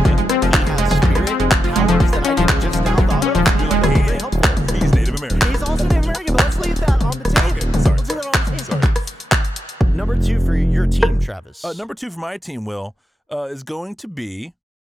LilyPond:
<<
  \new Staff \with { instrumentName = "Synth pluck" } { \clef bass \time 4/4 \key f \minor \tempo 4 = 123 f16 aes16 c'16 f16 f16 aes'16 aes16 aes'16 f16 aes16 c'16 aes16 f16 f'16 aes16 f16 | f16 f'16 des'16 f16 aes16 f16 f16 aes'16 ges16 aes16 des'16 f16 aes16 aes'16 aes16 aes'16 | r1 | r1 |
r1 | r1 | r1 | }
  \new Staff \with { instrumentName = "Detuned saw bass" } { \clef bass \time 4/4 \key f \minor f,,16 f,,16 r16 f,,16 ees,,16 f,,16 f,,16 f,,16 f,16 c,16 r16 f,,16 f,,16 f,,16 f,,16 f,,16 | ees,,16 ees,,16 r16 ees,,16 des,16 ees,,16 ees,,16 ees,,16 ees,,16 ees,,16 r16 ees,,16 ees,,16 ees,,16 ees,,16 ees,,16 | ees,,16 ees,,16 r16 ees,,16 des,16 ees,,16 ees,,16 ees,,16 ees,,16 ees,,16 r16 ees,,16 ees,,16 ees,,16 ees,,16 ees,,16 | ees,,16 ees,,16 r16 ees,,16 des,16 ees,,16 ees,,16 ees,,16 ees,,16 ees,,16 r16 ees,,16 ees,,16 ees,,16 ees,,16 ees,,16 |
r1 | f,,2. r4 | r1 | }
  \new DrumStaff \with { instrumentName = "Drums" } \drummode { \time 4/4 <hh bd toml>16 hh16 <hh ss>16 hh16 <hc hh bd>16 <hh toml>16 hh16 <hh toml>16 <hc hh bd>16 <hh ss>16 hh16 hh16 <hc hh bd>16 hh16 hh16 hh16 | <hh bd>16 <hh ss>16 hh16 hh16 <hc hh bd>16 hh16 hh16 hh16 <hh bd ss>16 <hh toml>16 hh16 hh16 <hc hh bd>16 hh16 hh16 <hh ss toml>16 | <hh bd toml>16 hh16 hh16 hh16 <hc hh bd>16 <hh toml>16 <hh ss>16 <hh toml>16 <hh bd>16 hh16 hh16 hh16 <hc hh bd>16 <hh ss>16 hh16 hh16 | <hh bd>16 hh16 hh16 hh16 <hc hh bd ss>16 hh16 hh16 hh16 <hh bd>16 <hh toml>16 hh16 <hh ss>16 <hc hh bd>16 hh16 hh16 <hh toml>16 |
<hh bd toml>16 hh16 <hh ss>16 hh16 <hc hh bd>16 <hh toml>16 hh16 <hh toml>16 <hc hh bd>16 <hh ss>16 hh16 hh16 <hc hh bd>16 hh16 hh16 hh16 | bd4 r4 r8 ss8 r4 | r4 r4 r4 r4 | }
>>